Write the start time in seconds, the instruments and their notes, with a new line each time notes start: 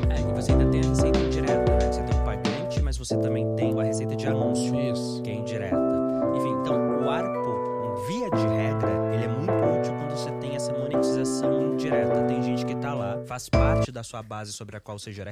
Already playing: grand piano B2 B3 F#4 A4 D5
0.03 kick
0.16 upright bass G1, closed hi-hat
0.49 upright bass C2, grand piano C3 C4 E4 G4 D5, kick, closed hi-hat
0.83 closed hi-hat
0.99 grand piano C3 C4 E4 G4 D5, kick
1.14 snare, closed hi-hat
1.33 closed hi-hat
1.47 upright bass B1, grand piano B2 B3 F#4 A4 D5, closed hi-hat
1.66 grand piano B2 B3 F#4 A4 D5, kick
1.80 closed hi-hat
2.11 kick, closed hi-hat
2.45 snare, closed hi-hat
2.77 kick, closed hi-hat
3.10 grand piano A2 A3 E4 C5 E5, vibraphone D5 D6
3.61 grand piano A2 A3 E4 C5 E5, vibraphone E5 E6
4.27 grand piano A2 A3 E4 C5 E5
4.41 grand piano B2 B3 F#4 A4 D5
4.73 vibraphone D5 D6
5.71 grand piano C3 C4 E4 G4 D5, vibraphone E5 E6
6.21 grand piano C3 C4 E4 G4 D5, vibraphone C5 C6
6.36 vibraphone C5 C6
6.68 grand piano B2 B3 F#4 A4 D5, vibraphone D5 D6
6.88 grand piano B2 B3 F#4 A4 D5
7.01 vibraphone E5 E6
7.19 vibraphone D5 D6
7.34 vibraphone B4 B5
8.32 grand piano A2 A3 E4 C5 E5
8.83 grand piano A2 A3 E4 C5 E5
9.48 grand piano A2 A3 E4 C5 E5
9.62 grand piano B2 B3 F#4 A4 D5
10.93 grand piano C3 C4 E4 G4 D5
11.43 grand piano C3 C4 E4 G4 D5
11.91 grand piano B2 B3 F#4 A4 D5
12.10 grand piano B2 B3 F#4 A4 D5
13.53 upright bass A1, grand piano A2 A3 E4 C5 E5, vibraphone D5 D6, kick, closed hi-hat